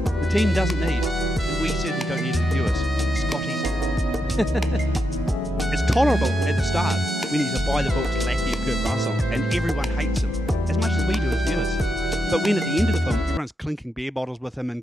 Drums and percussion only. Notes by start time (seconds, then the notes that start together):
0.06 kick, high bongo, shaker
0.23 shaker
0.38 closed hi-hat, shaker
0.55 high bongo, shaker
0.70 finger snap, shaker
0.87 high bongo, shaker
1.03 closed hi-hat, shaker
1.20 shaker
1.36 kick, high bongo, shaker
1.53 shaker
1.68 closed hi-hat, high bongo, shaker
1.86 shaker
2.01 finger snap, shaker
2.17 high bongo, claves, shaker
2.33 closed hi-hat, shaker
2.51 high bongo, shaker
2.67 kick, shaker
2.83 shaker
2.99 closed hi-hat, high bongo, shaker
3.16 claves, shaker
3.32 finger snap, high bongo, shaker
3.50 shaker
3.65 closed hi-hat, claves, shaker
3.82 high bongo, shaker
3.97 kick, shaker
4.14 high bongo, shaker
4.30 kick, closed hi-hat, shaker
4.47 shaker
4.62 finger snap, high bongo, shaker
4.79 claves, shaker
4.95 kick, closed hi-hat, high bongo, shaker
5.12 shaker
5.28 kick, high bongo, shaker
5.45 shaker
5.60 closed hi-hat, high bongo, shaker
5.77 shaker
5.93 finger snap, shaker
6.10 high bongo, shaker
6.25 closed hi-hat, shaker
6.42 high bongo, shaker
6.58 kick, shaker
6.75 shaker
6.90 closed hi-hat, high bongo, shaker
7.08 shaker
7.23 finger snap, high bongo, shaker
7.39 claves, shaker
7.55 closed hi-hat, shaker
7.72 high bongo, shaker
7.88 kick, shaker
8.05 high bongo, shaker
8.20 closed hi-hat, shaker
8.38 shaker
8.53 finger snap, high bongo, shaker
8.71 shaker
8.86 closed hi-hat, high bongo, claves, shaker
9.04 shaker
9.19 kick, shaker
9.35 high bongo, shaker
9.51 kick, closed hi-hat, shaker
9.69 high bongo, shaker
9.84 finger snap, shaker
10.00 claves, shaker
10.16 kick, closed hi-hat, high bongo, shaker
10.34 shaker
10.49 kick, high bongo, shaker
10.67 shaker
10.82 closed hi-hat, shaker
10.99 high bongo, shaker
11.14 finger snap, shaker
11.32 high bongo, shaker
11.47 closed hi-hat, shaker
11.64 shaker
11.80 kick, high bongo, shaker
11.97 shaker
12.12 closed hi-hat, high bongo, shaker
12.30 shaker
12.45 finger snap, shaker
12.62 high bongo, claves, shaker
12.77 closed hi-hat, shaker
12.94 high bongo, shaker
13.10 kick, shaker
13.27 shaker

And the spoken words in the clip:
the team doesn't need, and we certainly don't need as viewers, Scott Eastwood. It's tolerable at the start when he's a by the books lackey of Kurt Russell and everyone hates him, as much as we do as viewers. But when at the end of the film, everyone's clinking beer bottles with him and